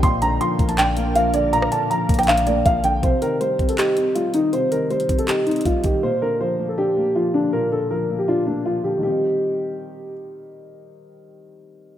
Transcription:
<<
  \new Staff \with { instrumentName = "Ambient pad" } { \time 4/4 \key c \minor \tempo 4 = 160 <d' bes' f''>1~ | <d' bes' f''>1 | r1 | r1 |
r1 | r1 | r1 | r1 | }
  \new Staff \with { instrumentName = "Grand piano" } { \time 4/4 \key c \minor c'''8 bes''8 c'''8. a''16 g''4 f''8 d''8 | bes''8 a''8 bes''8. g''16 f''8 d''8 f''8 g''8 | c''8 bes'8 c''8. a'16 g'4 f'8 ees'8 | c''8 bes'8 c''8. a'16 g'8 ees'8 f'8 g'8 |
c''8 bes'8 c''8. a'16 g'4 f'8 d'8 | bes'8 a'8 bes'8. g'16 f'8 d'8 f'8 g'8 | g'2. r4 | r1 | }
  \new Staff \with { instrumentName = "Grand piano" } { \clef bass \time 4/4 \key c \minor bes,8 d8 f8 bes8 d'8 bes8 f8 d8 | bes,8 d8 f8 bes8 d'8 bes8 f8 d8 | c8 ees8 g8 c'8 ees'8 c'8 g8 ees8 | c8 ees8 g8 c'8 ees'8 c'8 g8 ees8 |
bes,8 d8 f8 bes8 d'8 bes8 f8 d8 | bes,8 d8 f8 bes8 d'8 bes8 f8 d8 | <ees g c' ees'>1~ | <ees g c' ees'>1 | }
  \new Staff \with { instrumentName = "808-style bass" } { \clef bass \time 4/4 \key c \minor bes,,4 r8 bes,,2~ bes,,8~ | bes,,8 r4 bes,,4. bes,,4 | r1 | r1 |
r1 | r1 | r1 | r1 | }
  \new DrumStaff \with { instrumentName = "Drums" } \drummode { \time 4/4 <hh bd>8 hh8 hh8 <hh bd>16 hh16 <hc hh>8 hh8 hh8 hh8 | hh16 ss16 hh8 hh8 <hh bd>32 hh32 <hh ss>32 hh32 <hc hh>16 hh16 hh8 <hh bd>8 hh8 | <hh bd>8 hh8 hh8 <hh bd>16 hh16 <hc hh>8 hh8 hh8 hh8 | hh8 hh8 hh16 hh16 <hh bd>16 hh16 <hc hh>8 hh32 hh32 hh32 hh32 <hh bd>8 <hh bd>8 |
r4 r4 r4 r4 | r4 r4 r4 r4 | r4 r4 r4 r4 | r4 r4 r4 r4 | }
>>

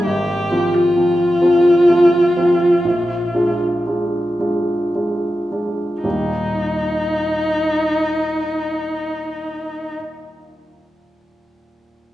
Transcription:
<<
  \new Staff \with { instrumentName = "Viola" } { \time 4/4 \key ees \major \tempo 4 = 39 g'8 f'2 r4. | ees'1 | }
  \new Staff \with { instrumentName = "Grand piano" } { \time 4/4 \key ees \major \tuplet 3/2 { aes,,8 <f c' f'>8 <f c' f'>8 <f c' f'>8 <f c' f'>8 <f c' f'>8 bes,,8 <aes d' f'>8 <aes d' f'>8 <aes d' f'>8 <aes d' f'>8 <aes d' f'>8 } | <ees, bes, g bes ees' g'>1 | }
>>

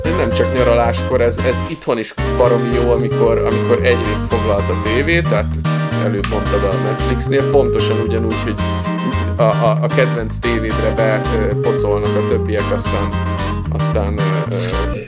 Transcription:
<<
  \new Staff \with { instrumentName = "Alto flute" } { \time 4/4 \key c \minor \tempo 4 = 112 c''2. r4 | g'4. aes'4. g'8 ees'8~ | ees'4. r2 r8 | g'4. aes'4. g'8 ees'8~ |
ees'4. r2 r8 | g'4. aes'4. g'8 ees'8~ | ees'4. r2 r8 | }
  \new Staff \with { instrumentName = "Clean electric guitar" } { \time 4/4 \key c \minor <c' ees' aes' c''>16 r16 <c' ees' aes' c''>16 <c' ees' aes' c''>16 <c' ees' aes' c''>16 r8 <c' ees' aes' c''>16 r8 <c' ees' aes' c''>16 <c' ees' aes' c''>16 r4 | <bes ees' g' d''>16 r16 <bes ees' g' d''>16 <bes ees' g' d''>16 <bes ees' g' d''>16 r8 <bes ees' g' d''>16 r8 <bes ees' g' c''>16 <bes ees' g' c''>16 r16 <bes ees' g' c''>16 <bes ees' g' c''>16 r16 | <aes ees' g' c''>16 r16 <aes ees' g' c''>16 <aes ees' g' c''>16 <aes ees' g' c''>16 r8 <bes ees' g' d''>16 r8 <bes ees' g' d''>16 <bes ees' g' d''>16 <bes ees' g' d''>16 r8 <bes ees' g' d''>16 | <bes ees' g' d''>16 r16 <bes ees' g' d''>16 <bes ees' g' d''>16 <bes ees' g' d''>16 r8 <bes ees' g' d''>16 r8 <bes ees' g' c''>16 <bes ees' g' c''>16 r8 <bes ees' g' c''>16 r16 |
<aes ees' g' c''>16 r16 <aes ees' g' c''>16 <aes ees' g' c''>16 <aes ees' g' c''>16 r8 <d' g' bes' d''>16 r8 <d' g' bes' d''>16 <d' g' bes' d''>16 r8 <d' g' bes' d''>16 r16 | <bes ees' g' d''>16 r16 <bes ees' g' d''>16 <bes ees' g' d''>16 <bes ees' g' d''>16 r8 <bes ees' g' d''>16 r8 <bes ees' g' c''>16 <bes ees' g' c''>16 r8 <bes ees' g' c''>16 r16 | <aes ees' g' c''>16 r16 <aes ees' g' c''>16 <aes ees' g' c''>16 <aes ees' g' c''>16 r8 <d' g' bes' d''>16 r8 <d' g' bes' d''>16 <d' g' bes' d''>16 r8 <d' g' bes' d''>16 r16 | }
  \new Staff \with { instrumentName = "Fingered electric bass" } { \clef bass \time 4/4 \key c \minor f,,8 f,8 c,8 f,8 f,,8 f,16 f,16 r4 | c,8 c8 c,8 c16 c16 aes,,8 aes,8 f,8 g,,8 | f,,8 f,8 f,,8 ees,16 ees16 ees,8 ees8 bes,8 bes,,8 | c,8 c8 c,8 c16 c16 aes,,8 aes,8 f,8 g,,8 |
f,8 f8 f,8 ees16 ees16 ees8 ees8 aes,,8 bes,,8 | c,8 c8 c,8 c16 c16 aes,,8 aes,8 f,8 g,,8 | f,,8 f,8 f,,8 ees,16 ees16 ees,8 ees8 bes,8 bes,,8 | }
>>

